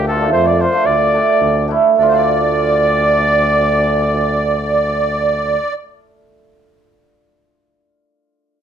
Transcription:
0.00 0.35 D2 medium
0.00 0.29 G4 medium
0.08 0.15 D4 medium
0.08 0.16 F4 medium
0.08 0.32 A4 medium
0.20 0.33 A3 medium
0.20 0.34 D4 medium
0.20 0.34 G4 medium
0.32 0.65 F2 medium
0.32 0.46 C5 medium
0.32 0.49 C5 medium
0.44 0.59 D5 medium
0.44 0.63 D5 medium
0.58 0.66 D4 medium
0.58 0.83 C5 medium
0.58 0.88 C5 medium
0.62 0.67 F4 medium
0.73 0.86 A3 medium
0.73 0.86 D4 medium
0.73 0.86 F4 medium
0.84 1.19 D2 medium
0.84 1.65 D5 medium
0.84 1.70 D5 medium
1.13 1.27 A3 medium
1.13 1.28 D4 medium
1.13 1.28 G4 medium
1.41 1.76 D2 medium
1.68 1.83 A3 medium
1.68 1.84 D4 medium
1.68 1.85 E4 medium
1.95 5.58 D2 medium
1.95 6.39 A3 medium
1.95 5.72 D4 medium
1.95 2.07 D5 medium
1.95 5.58 D5 medium
2.02 5.61 F4 medium
2.08 2.16 C5 medium
2.14 5.73 D5 loud

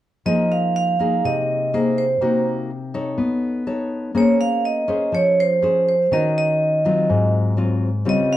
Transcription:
0.26 1.21 F3 medium
0.26 0.95 A#3 medium
0.26 0.95 D#4 soft
0.26 0.95 G#4 medium
0.26 0.51 D#5 medium
0.52 0.75 F5 medium
0.76 1.26 F5 medium
0.99 1.68 A#3 medium
0.99 1.69 D#4 medium
0.99 1.69 G#4 medium
1.24 2.19 C3 medium
1.24 1.75 D#5 medium
1.74 2.04 A#3 soft
1.74 2.04 D#4 soft
1.74 2.05 G#4 soft
1.74 1.97 C5 medium
1.98 2.43 C5 medium
2.21 3.16 C3 medium
2.21 2.70 A#3 medium
2.21 2.70 D#4 medium
2.21 2.70 F#4 medium
2.94 3.63 D#4 medium
2.94 3.64 A4 medium
2.94 3.64 C#5 medium
3.18 4.13 B3 medium
3.67 4.12 D#4 soft
3.67 4.12 A4 soft
3.67 4.12 C#5 medium
4.15 5.10 A#3 medium
4.15 4.85 C#4 medium
4.15 4.85 G#4 medium
4.15 4.85 C5 medium
4.15 4.28 C#5 medium
4.41 4.63 F5 medium
4.65 5.15 D#5 medium
4.88 5.58 C#4 medium
4.88 5.58 G#4 soft
4.88 5.58 C5 medium
5.12 6.08 F3 medium
5.12 5.39 C#5 medium
5.40 5.87 C5 medium
5.62 5.94 C#4 soft
5.62 5.94 G#4 soft
5.62 5.94 C5 medium
5.89 6.13 C5 medium
6.12 7.07 D#3 medium
6.12 6.81 C#4 medium
6.12 6.81 F#4 soft
6.12 6.81 A#4 medium
6.12 6.37 D#5 medium
6.38 7.30 D#5 medium
6.85 7.54 F#3 medium
6.85 7.54 C4 medium
6.85 7.54 F4 medium
7.09 8.04 G#2 medium
7.57 7.89 F#3 soft
7.57 7.89 C4 soft
7.57 7.89 F4 soft
8.05 8.37 C#3 medium
8.05 8.37 G3 medium
8.05 8.37 C4 medium
8.05 8.37 F4 medium
8.05 8.33 D#5 medium
8.33 8.37 F5 medium

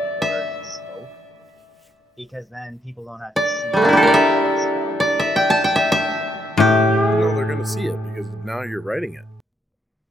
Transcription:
0.00 1.13 D5 medium
0.00 0.21 E5 medium
0.22 1.71 E5 medium
3.36 3.85 D5 medium
3.73 4.03 G3 soft
3.73 4.09 A3 soft
3.82 4.03 A#3 soft
3.82 6.27 D4 soft
3.82 4.03 A#4 medium
3.89 6.15 E4 soft
3.93 5.97 G4 soft
3.97 5.87 A4 medium
4.03 5.56 A#4 medium
4.07 5.00 D5 medium
4.14 5.19 E5 medium
5.00 6.60 D5 medium
5.20 5.75 E5 medium
5.36 5.64 G5 medium
5.50 6.76 A5 medium
5.64 6.99 G5 medium
5.76 5.91 E5 medium
5.92 7.41 E5 medium
6.57 9.40 A2 medium
6.57 6.98 G4 medium
6.98 7.22 G#4 medium
7.22 8.71 A4 medium

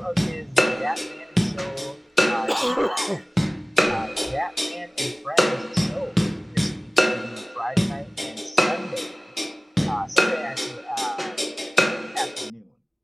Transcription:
0.17 kick medium
0.17 closed hi-hat medium
0.56 cross-stick medium
0.56 closed hi-hat medium
0.96 closed hi-hat medium
1.36 kick medium
1.36 closed hi-hat medium
1.58 cross-stick soft
1.77 closed hi-hat medium
2.17 cross-stick medium
2.17 closed hi-hat medium
2.56 closed hi-hat medium
2.97 closed hi-hat medium
3.37 kick medium
3.37 closed hi-hat soft
3.76 cross-stick medium
3.76 closed hi-hat medium
4.16 closed hi-hat medium
4.57 closed hi-hat medium
4.98 closed hi-hat medium
5.37 cross-stick medium
5.37 closed hi-hat medium
5.77 kick medium
5.77 closed hi-hat medium
6.17 kick medium
6.17 closed hi-hat medium
6.57 kick medium
6.57 closed hi-hat medium
6.96 cross-stick medium
6.96 closed hi-hat medium
7.36 closed hi-hat medium
7.77 kick medium
7.77 closed hi-hat medium
8.17 closed hi-hat medium
8.37 closed hi-hat soft
8.57 cross-stick medium
8.57 closed hi-hat medium
8.96 closed hi-hat medium
9.37 closed hi-hat medium
9.77 kick medium
9.77 closed hi-hat soft
10.16 cross-stick medium
10.16 closed hi-hat medium
10.56 closed hi-hat medium
10.97 closed hi-hat medium
11.18 cross-stick soft
11.38 closed hi-hat medium
11.57 closed hi-hat soft
11.77 cross-stick medium
11.77 closed hi-hat medium
12.16 closed hi-hat medium
12.36 closed hi-hat soft

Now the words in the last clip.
of his Dat Phan and Show, uh, Dat Phan show, uh, Dat Phan and Friends shows this week. I'll be doing Friday night and Sunday night. Uh, Sunday actually uh, afternoon,